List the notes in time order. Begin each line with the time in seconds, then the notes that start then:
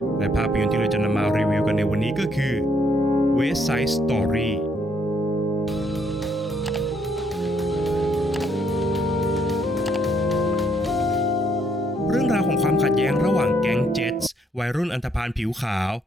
0.04 C2 D#3 C4 G#4 C5
0.42 D#3
0.79 F3
1.16 D#3 D#4 G#4 C5
2.30 C#2 F3 C#4 G#4 C5
3.48 D#2 D#3 A#3 G4 C#5
4.75 G#2 D#3 G#3 G#4 C5
6.05 C5
6.49 A#4
6.91 G4 G#4
7.31 F2 F3 C4 G#4
7.71 D#3
8.12 D3
8.48 G2 A#3 G4 A#4
9.63 G#2 C3 G#3 F4 C5
10.05 D#3
10.46 F3
10.86 C3 G#3 F4 F5
11.60 F4
11.96 C2 D#3 G3 D#4 G4
12.35 F3
12.72 G3
13.08 D2 F3 D4 B4
13.47 D4
13.84 E4
14.19 D#2 D#3 G3 D#4 C5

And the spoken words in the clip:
และภาพยนตร์ที่เราจะนำมารีวิวกันในวันนี้ก็คือ West Side Story เรื่องราวของความขัดแย้งระหว่างแก๊งเจ็ตส์วัยรุ่นอันธพาลผิวขาว